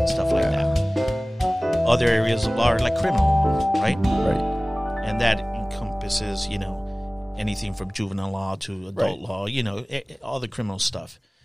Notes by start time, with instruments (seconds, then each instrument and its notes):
Already playing: trombone E3
0.00 vibraphone E5
0.10 upright bass C2, kick, hi-hat pedal, ride
0.30 upright piano C4 E4 G4 A4, ride
0.42 upright bass D2, kick, ride
0.75 upright bass G2, kick, hi-hat pedal, ride
0.96 trombone C3, vibraphone C5, snare
1.07 upright bass A2, kick, ride
1.40 upright bass F#2, trombone F#3, vibraphone F#5, kick, hi-hat pedal, ride
1.61 trombone E3, upright piano D4 F#4 G#4 B4, vibraphone E5
1.73 upright bass E2, kick, ride
2.07 upright bass G#2, kick, hi-hat pedal, ride
2.29 trombone C3, vibraphone C5, ride
2.42 upright bass A2, upright piano C4 E4 G4 B4, kick, ride
2.65 trombone E3, vibraphone E5, kick
2.79 upright bass E2, kick, hi-hat pedal, ride
3.03 trombone G3, vibraphone G5, ride
3.18 upright bass D2, kick, ride
3.44 upright piano C4 E4 G4 A4
3.58 upright bass F#2, hi-hat pedal
3.74 snare
3.88 mid tom
3.93 upright piano G2
3.99 upright piano G3
4.04 upright bass G1, trombone G3, upright piano B3, vibraphone G5, kick, crash
4.11 upright piano E4
4.18 upright piano A4
4.33 cymbal swell
4.51 upright piano D5
4.59 upright piano F#5
4.67 upright piano A5
4.76 upright piano D6
4.86 upright piano F#6
4.97 upright piano A6
5.08 upright piano D7